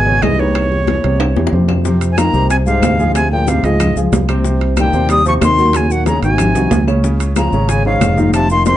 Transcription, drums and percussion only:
0.07 high bongo soft
0.07 high conga soft
0.22 high bongo soft
0.22 low bongo medium
0.22 high conga medium
0.22 high timbale medium
0.22 low timbale medium
0.22 claves medium
0.55 high bongo medium
0.55 high conga soft
0.55 high timbale medium
0.55 claves medium
0.72 high bongo soft
0.72 high conga soft
0.87 high bongo medium
0.87 high conga medium
0.87 high timbale medium
0.87 low timbale soft
1.04 high timbale medium
1.20 high bongo medium
1.20 high conga soft
1.20 high timbale medium
1.20 claves medium
1.36 high bongo medium
1.36 high conga medium
1.36 high timbale medium
1.47 high bongo medium
1.53 low conga medium
1.68 low bongo medium
1.68 low conga medium
1.68 low timbale medium
1.68 claves medium
1.85 high bongo medium
1.85 high conga soft
1.85 maracas medium
2.01 high bongo soft
2.01 high conga soft
2.01 high timbale medium
2.01 maracas medium
2.18 high bongo medium
2.18 high conga medium
2.18 high timbale medium
2.18 low timbale medium
2.18 claves medium
2.18 maracas medium
2.34 high conga soft
2.34 maracas soft
2.50 high bongo medium
2.50 high conga soft
2.50 high timbale medium
2.50 maracas medium
2.66 high bongo soft
2.66 high conga soft
2.66 maracas medium
2.82 high bongo soft
2.82 low bongo medium
2.82 high conga medium
2.82 high timbale medium
2.82 low timbale medium
2.82 claves medium
2.82 maracas medium
2.99 high conga medium
2.99 maracas soft
3.15 high bongo medium
3.15 high conga soft
3.15 high timbale medium
3.15 claves medium
3.15 maracas medium
3.32 high bongo soft
3.32 high conga soft
3.47 high bongo medium
3.47 high conga medium
3.47 high timbale medium
3.47 low timbale medium
3.47 maracas medium
3.64 high timbale medium
3.64 maracas soft
3.80 high bongo medium
3.80 high conga soft
3.80 low conga medium
3.80 high timbale medium
3.80 claves medium
3.80 maracas medium
3.96 high bongo soft
3.96 high conga soft
3.96 maracas medium
4.13 high bongo soft
4.13 low bongo medium
4.13 high conga medium
4.13 high timbale medium
4.13 low timbale medium
4.13 maracas medium
4.29 high timbale medium
4.29 claves medium
4.29 maracas soft
4.44 high bongo medium
4.44 high conga soft
4.44 maracas medium
4.61 high bongo soft
4.61 high conga soft
4.61 high timbale medium
4.77 high bongo medium
4.77 high conga loud
4.77 high timbale medium
4.77 low timbale medium
4.77 claves medium
4.77 maracas medium
4.93 high conga soft
4.93 maracas soft
5.09 high bongo medium
5.09 high conga soft
5.09 high timbale medium
5.09 maracas medium
5.25 high bongo soft
5.25 high conga soft
5.25 maracas soft
5.41 high bongo soft
5.41 low bongo medium
5.41 high conga medium
5.41 high timbale loud
5.41 low timbale medium
5.41 claves medium
5.41 maracas medium
5.58 high conga medium
5.58 maracas soft
5.73 high bongo medium
5.73 high timbale medium
5.73 claves medium
5.73 maracas medium
5.90 high bongo soft
5.90 high conga soft
5.90 maracas medium
6.06 high bongo medium
6.06 high conga medium
6.06 high timbale medium
6.06 low timbale medium
6.06 maracas medium
6.23 high timbale medium
6.23 maracas soft
6.38 high bongo medium
6.38 high conga soft
6.38 low conga medium
6.38 high timbale medium
6.38 claves medium
6.38 maracas medium
6.55 high bongo soft
6.55 high conga soft
6.55 high timbale medium
6.55 maracas medium
6.71 high bongo soft
6.71 low bongo medium
6.71 high conga medium
6.71 low timbale loud
6.71 maracas medium
6.88 low timbale medium
6.88 claves medium
6.88 maracas soft
7.04 high bongo medium
7.04 high conga soft
7.04 maracas medium
7.20 high bongo soft
7.20 high conga soft
7.20 high timbale medium
7.20 maracas medium
7.36 high bongo medium
7.36 high conga medium
7.36 high timbale medium
7.36 low timbale medium
7.36 claves medium
7.36 maracas medium
7.52 high conga soft
7.52 maracas soft
7.69 high bongo medium
7.69 high timbale medium
7.69 maracas medium
7.85 high bongo soft
7.85 high conga soft
8.01 high bongo soft
8.01 low bongo medium
8.01 high conga medium
8.01 high timbale loud
8.01 low timbale medium
8.01 claves medium
8.01 maracas medium
8.18 high conga medium
8.18 maracas soft
8.33 high bongo medium
8.33 high timbale medium
8.33 claves medium
8.33 maracas medium
8.50 high bongo soft
8.50 high conga soft
8.50 maracas medium
8.66 high bongo medium
8.66 high conga medium
8.66 high timbale medium
8.66 low timbale medium
8.66 maracas medium

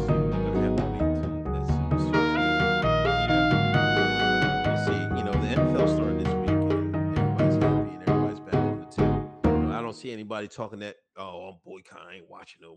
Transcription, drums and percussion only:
0.09 high conga medium
0.32 high conga soft
0.55 high conga soft
0.78 high conga medium
1.00 high conga soft
1.23 high conga soft
1.23 low conga medium
1.46 high conga soft
1.69 high conga medium
1.91 high conga medium
2.14 cowbell loud
2.14 high conga soft
2.37 high conga soft
2.60 cowbell medium
2.60 high conga medium
2.82 cowbell medium
2.82 high conga soft
3.05 cowbell loud
3.05 high conga soft
3.29 high conga soft
3.51 cowbell medium
3.51 high conga medium
3.74 cowbell medium
3.74 high conga medium
3.97 cowbell loud
3.97 high conga soft
4.19 cowbell medium
4.19 high conga soft
4.42 cowbell medium
4.42 high conga loud
4.64 cowbell medium
4.64 high conga soft
4.87 cowbell loud
4.87 high conga soft
4.87 low conga medium
5.12 high conga soft
5.33 cowbell medium
5.33 high conga medium
5.56 cowbell medium
5.56 high conga medium
5.79 cowbell loud
5.79 high conga soft
6.02 high conga soft
6.25 cowbell medium
6.25 high conga medium
6.48 cowbell medium
6.48 high conga soft
6.70 cowbell loud
6.70 high conga soft
6.94 high conga soft
7.16 cowbell medium
7.16 high conga medium
7.38 cowbell medium
7.38 high conga medium
7.61 cowbell loud
7.61 high conga loud
8.07 cowbell loud
8.07 high conga loud
8.53 cowbell medium
8.53 high conga loud
8.98 cowbell loud
8.98 high conga loud
9.44 low bongo loud
9.44 low conga loud

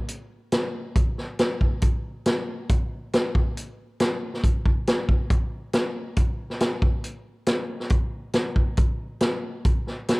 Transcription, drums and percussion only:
0.09 closed hi-hat medium
0.52 snare loud
0.52 closed hi-hat medium
0.96 kick loud
0.96 closed hi-hat medium
1.18 snare soft
1.39 snare loud
1.39 closed hi-hat medium
1.61 kick medium
1.82 kick medium
1.82 closed hi-hat medium
2.26 snare loud
2.26 closed hi-hat medium
2.69 kick loud
2.69 closed hi-hat medium
3.13 snare loud
3.13 closed hi-hat medium
3.35 kick medium
3.57 closed hi-hat medium
4.00 snare loud
4.00 closed hi-hat medium
4.34 snare soft
4.44 kick medium
4.44 closed hi-hat medium
4.66 kick medium
4.87 snare loud
4.87 closed hi-hat medium
5.09 kick medium
5.30 kick loud
5.30 closed hi-hat medium
5.73 snare loud
5.73 closed hi-hat medium
6.17 kick medium
6.17 closed hi-hat medium
6.50 snare soft
6.60 snare medium
6.60 closed hi-hat medium
6.82 kick medium
7.04 closed hi-hat medium
7.47 snare loud
7.47 closed hi-hat medium
7.80 snare soft
7.90 kick loud
7.90 closed hi-hat medium
8.33 snare medium
8.33 closed hi-hat medium
8.56 kick medium
8.77 kick loud
8.77 closed hi-hat medium
9.21 snare loud
9.21 closed hi-hat medium
9.65 kick loud
9.65 closed hi-hat soft
9.87 snare soft
10.08 snare loud
10.08 closed hi-hat medium

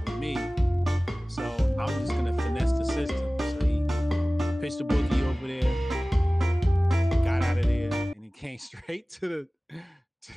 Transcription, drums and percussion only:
0.07 cross-stick loud
0.35 closed hi-hat medium
0.57 kick loud
0.86 closed hi-hat medium
1.08 cross-stick loud
1.37 open hi-hat medium
1.58 kick loud
1.58 hi-hat pedal medium
1.87 closed hi-hat medium
2.10 cross-stick loud
2.38 closed hi-hat medium
2.60 kick loud
2.89 closed hi-hat medium
3.09 cross-stick loud
3.39 cross-stick medium
3.39 closed hi-hat loud
3.61 kick loud
3.89 closed hi-hat medium
4.11 cross-stick loud
4.39 closed hi-hat medium
4.90 kick loud
4.90 snare loud
4.90 crash medium
5.11 kick loud
5.11 snare loud
5.11 crash medium
5.62 kick loud
5.62 crash medium
5.90 closed hi-hat medium
6.12 kick loud
6.12 cross-stick loud
6.41 closed hi-hat medium
6.62 kick loud
6.91 closed hi-hat medium
7.11 kick loud
7.11 cross-stick loud
7.42 closed hi-hat loud
7.63 kick loud
7.91 closed hi-hat medium

